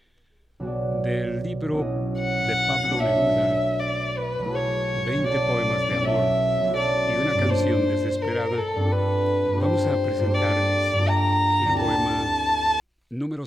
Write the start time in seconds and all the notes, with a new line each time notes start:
0.60 B1 B3 F#4
0.65 G#4 D5
1.72 B1 C#4
1.77 E4 F#4
1.81 D#5
2.20 F#5
2.84 B1 A3
2.90 D4 F#4
2.96 C#5 E5
3.80 D5
4.18 B4
4.39 B1 A3
4.46 E4 F#4
4.52 G#4 C#5
5.14 B1 C#4
5.20 E4 F#4
5.27 A4 D5
5.90 B1 C#4
5.96 E4 F#4
6.02 A4 E5
6.61 B1 C#4
6.67 E4 F#4
6.74 A4
6.78 D5
7.34 G2 A#3
7.40 D4 F4
7.46 A4 C5
8.22 A#4
8.57 A4
8.76 G2 C4
8.82 D4 F4
8.89 A4 B4
9.47 G2 A#3
9.54 F4 G4
9.60 A4 C5
10.18 G2 A#3
10.24 F4 G4
10.31 A4
10.35 D5
10.93 G2 A#3
10.99 F4 G4
11.06 A4 A#5
11.65 D2 C4
11.71 E4 G4
11.78 A4 A5